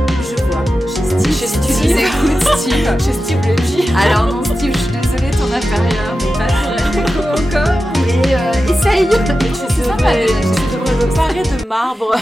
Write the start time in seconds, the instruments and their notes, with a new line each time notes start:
Already playing: analog synth pad C#3 G#3 F4 C5, analog synth lead C5
0.08 detuned saw bass C#2, clean electric guitar C4, snare, closed hi-hat
0.21 analog synth lead A#4, closed hi-hat
0.37 detuned saw bass C#2, clean electric guitar C#4, analog synth lead C5, kick, closed hi-hat
0.52 detuned saw bass C#2, closed hi-hat
0.66 detuned saw bass F#1, analog synth pad C#3 A#3 F4, clean electric guitar F3, analog synth lead A#4, kick, closed hi-hat
0.81 closed hi-hat
0.96 detuned saw bass F#1, clean electric guitar F#3, analog synth lead F#4, closed hi-hat
1.10 detuned saw bass F#2, closed hi-hat
1.25 detuned saw bass F#1, clean electric guitar F3, analog synth lead G#4, snare, closed hi-hat
1.39 closed hi-hat
1.54 detuned saw bass C#2, clean electric guitar F#3, analog synth lead C5, closed hi-hat
1.68 detuned saw bass F#1, closed hi-hat
1.83 detuned saw bass F#1, clean electric guitar A#3, analog synth lead A#4, kick, closed hi-hat
1.97 closed hi-hat
2.12 detuned saw bass F#1, clean electric guitar C#4, analog synth lead F#4, closed hi-hat
2.27 detuned saw bass F#1, closed hi-hat
2.41 detuned saw bass F#1, clean electric guitar F3, analog synth lead A#4, snare, closed hi-hat
2.56 closed hi-hat
2.70 detuned saw bass F#1, clean electric guitar F#3, analog synth lead A#4, closed hi-hat
2.85 detuned saw bass F#1, closed hi-hat
2.99 detuned saw bass F#2, clean electric guitar F3, analog synth lead G#4, kick, closed hi-hat
3.14 closed hi-hat
3.28 detuned saw bass F#2, clean electric guitar F#3, closed hi-hat
3.43 detuned saw bass F#2, closed hi-hat
3.58 detuned saw bass D#2, clean electric guitar A#3, analog synth lead F#4, snare, closed hi-hat
3.72 closed hi-hat
3.87 detuned saw bass D#2, clean electric guitar C#4, analog synth lead F4, snare, closed hi-hat
4.01 detuned saw bass D#2, closed hi-hat
4.16 detuned saw bass F#1, clean electric guitar F3, kick, closed hi-hat, swell
4.31 closed hi-hat
4.45 detuned saw bass F#1, clean electric guitar F#3, kick, closed hi-hat
4.60 detuned saw bass F#1, closed hi-hat
4.74 detuned saw bass F#1, clean electric guitar F3, snare, closed hi-hat, high tom
4.89 closed hi-hat, high tom
5.03 detuned saw bass F#1, clean electric guitar F#3, kick, closed hi-hat
5.18 detuned saw bass F#1, closed hi-hat, mid tom
5.32 detuned saw bass F1, analog synth pad C3 F3 G#3 F4, clean electric guitar F3, analog synth lead G#4, fm electric piano G#5, kick, closed hi-hat, crash, cabasa
5.47 closed hi-hat, cabasa
5.62 detuned saw bass F1, clean electric guitar G#3, analog synth lead A#4, fm electric piano A#5, open hi-hat, cabasa
5.76 detuned saw bass F2, closed hi-hat, cabasa
5.91 detuned saw bass F1, clean electric guitar C4, analog synth lead C5, fm electric piano C6, snare, closed hi-hat, cabasa
6.05 closed hi-hat, cabasa
6.20 detuned saw bass D#1, clean electric guitar F4, open hi-hat, cabasa
6.34 detuned saw bass F1, analog synth lead D#5, fm electric piano D#6, closed hi-hat, cabasa
6.49 detuned saw bass F1, clean electric guitar F3, analog synth lead F5, fm electric piano F6, kick, closed hi-hat, cabasa
6.63 closed hi-hat, cabasa
6.78 detuned saw bass F1, clean electric guitar G#3, kick, open hi-hat, cabasa
6.93 detuned saw bass F1, closed hi-hat, cabasa
7.07 detuned saw bass F1, clean electric guitar F3, snare, closed hi-hat, cabasa
7.22 closed hi-hat, cabasa
7.36 detuned saw bass F1, clean electric guitar G#3, open hi-hat, cabasa
7.51 detuned saw bass F1, closed hi-hat, cabasa
7.66 detuned saw bass F2, clean electric guitar C4, analog synth lead G#4, fm electric piano G#5, kick, closed hi-hat, cabasa
7.80 closed hi-hat, cabasa
7.95 detuned saw bass F2, clean electric guitar F4, analog synth lead A#4, fm electric piano A#5, snare, open hi-hat, cabasa
8.09 detuned saw bass F2, closed hi-hat, cabasa
8.24 detuned saw bass C2, clean electric guitar F3, analog synth lead C5, fm electric piano C6, snare, closed hi-hat, cabasa
8.39 closed hi-hat, cabasa
8.53 detuned saw bass C2, clean electric guitar G#3, open hi-hat, cabasa
8.68 detuned saw bass C2, analog synth lead D#5, fm electric piano D#6, closed hi-hat, cabasa
8.82 detuned saw bass F1, clean electric guitar F3, analog synth lead F5, fm electric piano F6, kick, closed hi-hat, cabasa
8.97 closed hi-hat, cabasa
9.11 detuned saw bass F1, clean electric guitar G#3, open hi-hat, cabasa
9.26 detuned saw bass F1, closed hi-hat, cabasa
9.40 detuned saw bass F1, clean electric guitar C4, snare, closed hi-hat, cabasa
9.55 closed hi-hat, cabasa
9.70 detuned saw bass F1, clean electric guitar F4, kick, open hi-hat, cabasa
9.84 detuned saw bass F1, closed hi-hat, cabasa
9.99 detuned saw bass F#1, clean electric guitar D#3, analog synth pad D#3 F#3 A#3 F#4, analog synth lead D#5, fm electric piano D#6, kick, closed hi-hat, cabasa
10.13 closed hi-hat, cabasa
10.28 detuned saw bass F#1, clean electric guitar F#3, analog synth lead C#5, fm electric piano C#6, open hi-hat, cabasa
10.42 detuned saw bass F#2, closed hi-hat, cabasa
10.57 detuned saw bass F#1, clean electric guitar D#3, analog synth lead C5, fm electric piano C6, snare, closed hi-hat, cabasa
10.72 closed hi-hat, cabasa
10.86 detuned saw bass F#1, clean electric guitar F#3, analog synth lead A#4, fm electric piano A#5, open hi-hat, cabasa
11.01 detuned saw bass F#1, closed hi-hat, cabasa
11.15 detuned saw bass F#1, clean electric guitar A#3, kick, closed hi-hat, cabasa
11.30 closed hi-hat, cabasa
11.44 detuned saw bass F#1, clean electric guitar D#4, kick, open hi-hat, cabasa
11.59 detuned saw bass F#1, closed hi-hat, cabasa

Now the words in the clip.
Je vois. Chez Steve, Chez si tu Steve. nous écoutes, Steve. chez Steve le MJ. Alors non, Steve, je suis désolée, ton intérieur n'est pas pour elle déco encore, mais euh, essaye. Et Mais pourtant, tu c'est sympa déjà devrais, tu Steve, devrais le parer de marbre.